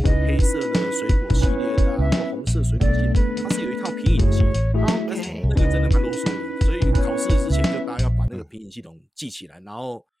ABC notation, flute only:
X:1
M:4/4
L:1/16
Q:"Swing 16ths" 1/4=87
K:C#m
V:1 name="Flute"
d2 B6 c3 e2 z3 | =d2 B6 c3 e2 z3 | d2 B6 c3 e2 z3 |]